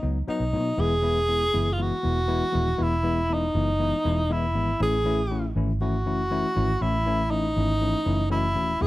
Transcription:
Already playing: D#4
0.02 C#2 F#3 B3 D#4
0.27 F#3 B3 D#4, muted fingered electric bass stroke
0.40 B1
0.52 B2 F#3 B3 D#4
0.77 E1 E3 G#3 B3 E4 G#4
1.02 E3 G#3 B3 E4
1.28 E3 G#3 B3 E4
1.53 F#1 E3 G#3 B3 E4
1.73 F4
1.77 E3 G#3 B3 E4
1.82 F#4
2.03 E1 E3 G#3 B3 E4
2.28 E3 G#3 B3 E4
2.52 D#1 E3 G#3 B3 E4
2.77 E1 E3 G#3 B3 E4
2.83 E4
3.03 E3 G#3 B3 E4
3.29 E3 G#3 B3 E4
3.33 D#4
3.55 F#1 E3 G#3 B3 E4
3.79 E3 G#3 B3 E4
4.04 E1 E3 G#3 B3 E4
4.30 E3 G#3 B3 E4
4.55 G#1 E3 G#3 B3 E4
4.80 A1 E3 A3 C#4 E4 G#4
5.04 E3 A3 C#4 E4
5.30 E3 A3 C#4 E4
5.56 G#1 E3 A3 C#4 E4
5.81 E3 A3 C#4 E4 F#4
6.06 F#1 E3 A3 C#4 E4
6.30 E3 A3 C#4 E4
6.56 G#1 E3 A3 C#4 E4
6.81 A1 E3 A3 C#4 E4
7.06 E3 A3 C#4 E4
7.30 E3 A3 C#4 D#4 E4
7.56 G#1 E3 A3 C#4 E4
7.81 E3 A3 C#4 E4
8.05 F#1 E3 A3 C#4 E4
8.30 E3 A3 C#4 E4 F#4
8.55 D#1 E3 A3 C#4 F#4
8.80 E1 E3 G#3 B3 E4 G#4

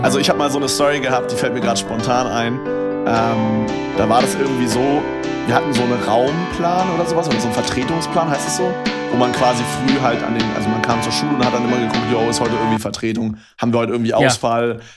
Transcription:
Already playing: D3
0.05 G2 D4
0.32 G4
0.58 D4
0.84 D3
1.10 B3
1.36 A4
1.61 G2 D4
1.86 E4
1.99 G4
2.14 D4
2.38 D3
2.65 B3
2.91 A4
3.15 C2 C3 E3 G3 D4 G4, kick, ride
3.44 E4
3.67 E3 G3 D4 G4, ride
3.93 E3 G3 D4 G4
4.19 E3 G3 D4 G4, snare, ride
4.46 E4, ride
4.70 C2 C3 E3 G3 D4 G4, kick, ride
4.98 E4
5.23 E3 G3 D4 G4, ride
5.48 E3 G3 D4 G4
5.75 E3 G3 D4 G4, snare, ride
6.00 G3 D4 E4 G4
6.27 D2 D3 B3 D4 F#4, kick, ride
6.54 E4
6.78 D3 B3 D4 F#4, ride
7.05 B3
7.30 D3 B3 D4 F#4, snare, ride
7.56 B3 D4 F#4, ride
7.81 D2 D3 B3 D4 F#4, kick, ride
8.09 E4
8.33 D3 B3 D4 E4 F#4, ride
8.46 F#4
8.59 B3
8.85 D3 B3 D4 F#4, snare, ride
9.11 B3 D4 E4 F#4
9.23 F#4
9.36 D2 D3 A3 D4 F#4, kick, crash, ride
9.87 D3 A3 D4 F#4, snare, ride
10.13 A3 D4 F#4
10.39 D2 D3 A3 D4 F#4, snare, ride
10.66 A3 D4 F#4
10.91 D2 D3 A3 D4 F#4, kick, ride
11.42 D3 A3 D4 F#4, snare, ride
11.67 A3 D4 F#4
11.93 D2 D3 A3 D4 F#4, snare, ride
12.18 A3 D4 F#4
12.45 D2 D3 A3 D4 F#4, kick, ride

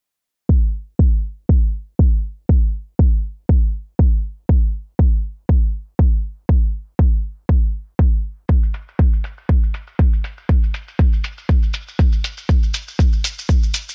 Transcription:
0.49 kick
0.99 kick
1.49 kick
1.99 kick
2.49 kick
2.99 kick
3.49 kick
3.99 kick
4.49 kick
4.99 kick
5.49 kick
5.99 kick
6.49 kick
6.99 kick
7.49 kick
7.99 kick
8.49 kick, maracas
8.63 maracas
8.74 open hi-hat, maracas
8.88 maracas
8.99 kick, maracas
9.13 maracas
9.24 open hi-hat, maracas
9.38 maracas
9.49 kick, maracas
9.63 maracas
9.74 open hi-hat, maracas
9.87 maracas
9.99 kick, maracas
10.13 maracas
10.24 open hi-hat, maracas
10.38 maracas
10.49 kick, maracas
10.64 maracas
10.74 open hi-hat, maracas
10.88 maracas
10.99 kick, maracas
11.13 maracas
11.24 open hi-hat, maracas
11.38 maracas
11.49 kick, maracas
11.63 maracas
11.74 open hi-hat, maracas
11.88 maracas
11.99 kick, maracas
12.12 maracas
12.24 open hi-hat, maracas
12.37 maracas
12.49 kick, maracas
12.63 maracas
12.74 open hi-hat, maracas
12.88 maracas
12.99 kick, maracas
13.13 maracas
13.24 open hi-hat, maracas
13.39 maracas
13.49 kick, maracas
13.63 maracas
13.74 open hi-hat, maracas
13.89 maracas

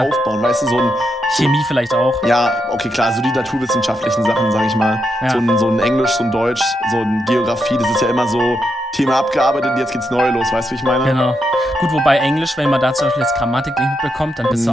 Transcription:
0.11 C5 C6
0.45 D5 D6
0.67 A#5 A#6
0.78 C5 C6
1.00 A#5 A#6
1.23 A5 A6
1.45 A#5 A#6
1.90 C5 C6
2.23 D5 D6
2.46 F5 F6
3.02 G5 G6
3.24 A5 A6
3.69 C5 C6
4.03 D5 D6
4.25 A#5 A#6
4.36 C5 C6
4.59 A5 A6
4.81 G5 G6
5.03 A5 A6
5.48 C5 C6
5.82 D5 D6
6.04 F5 F6
6.61 G5 G6
6.83 A5 A6
7.28 C5 C6
7.61 D5 D6
7.84 A#5 A#6
7.95 C5 C6
8.17 A#5 A#6
8.39 A5 A6
8.62 A#5 A#6
9.07 C5 C6
9.40 D5 D6
9.62 F5 F6
10.19 G5 G6
10.41 A5 A6
10.86 C5 C6
11.19 D5 D6
11.42 A#5 A#6
11.53 C5 C6
11.75 A5 A6
11.98 G5 G6
12.20 A5 A6
12.65 C5 C6
12.98 D5 D6
13.21 F5 F6
13.77 G5 G6
13.99 A5 A6
14.44 C5 C6

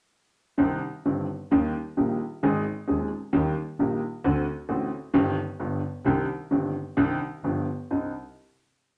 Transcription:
0.58 C2 C3 D#3 G3 C4 G4
1.05 G1 G2 D#3 G3 C4 G4
1.51 D#2 D#3 G3 A#3 G4
1.97 A#1 A#2 D#3 G3 A#3 G4
2.43 G#1 G#2 D#3 G#3 C4 G#4
2.88 D#1 D#2 D#3 G#3 C4 G#4
3.33 D#2 D#3 G3 A#3 G4
3.79 A#1 A#2 D#3 G3 A#3 G4
4.24 D2 D3 A3 C4 F#4
4.69 A1 A2 D3 A3 C4 F#4
5.14 G1 G2 D#3 G3 C4 G4
5.60 G1 G2 D3 G3 B3 G4
6.05 C2 C3 D#3 C4 D4 G4
6.51 G1 G2 D#3 C4 D4 G4
6.96 C2 C3 D#3 C4 D4 G4
7.43 G1 G2 F3 B3 D4 G4
7.91 C2 C4 D4 D#4

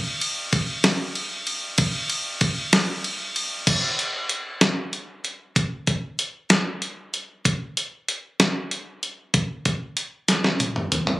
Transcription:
0.21 ride
0.53 kick, ride
0.84 snare, ride
1.15 ride
1.47 ride
1.78 kick, ride
2.10 ride
2.41 kick, ride
2.73 snare, ride
3.04 ride
3.36 ride
3.67 kick, closed hi-hat, crash
3.99 closed hi-hat
4.29 closed hi-hat
4.61 snare, closed hi-hat
4.93 closed hi-hat
5.25 closed hi-hat
5.56 kick, closed hi-hat
5.87 kick, closed hi-hat
6.19 closed hi-hat
6.50 snare, closed hi-hat
6.82 closed hi-hat
7.14 closed hi-hat
7.45 kick, closed hi-hat
7.77 closed hi-hat
8.09 closed hi-hat
8.40 snare, closed hi-hat
8.71 closed hi-hat
9.03 closed hi-hat
9.34 kick, closed hi-hat
9.65 kick, closed hi-hat
9.97 closed hi-hat
10.28 snare, closed hi-hat
10.44 snare
10.60 closed hi-hat, high tom
10.76 mid tom
10.92 closed hi-hat, mid tom
11.07 floor tom

